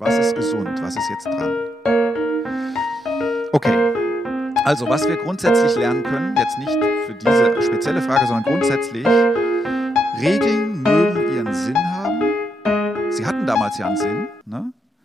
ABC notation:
X:1
M:3/4
L:1/16
Q:1/4=100
K:Fphr
V:1 name="Grand piano"
d z B z3 b z e B z2 | d z B z3 b z e B z2 | c z A z3 a z e A z2 | c z A z3 a z e A z2 |
c z A z3 a z d A z2 | c z A z3 a z d A z2 | e z A z3 a z f A z2 | e z A z3 a z f A z2 |]
V:2 name="Vibraphone"
B z E z4 z D z3 | B z E z4 z D z3 | B z F z4 z E z3 | B z F z4 z E z3 |
B z F z4 z D z3 | B z F z4 z D z3 | A z F z4 z E z3 | A z F z4 z E z3 |]
V:3 name="Grand piano"
B, z3 C z6 z | B, z3 C z6 z | B, z3 C z6 z | B, z3 C z6 z |
B, z3 C z6 z | B, z3 C z6 z | A, z3 C z6 z | A, z3 C z6 z |]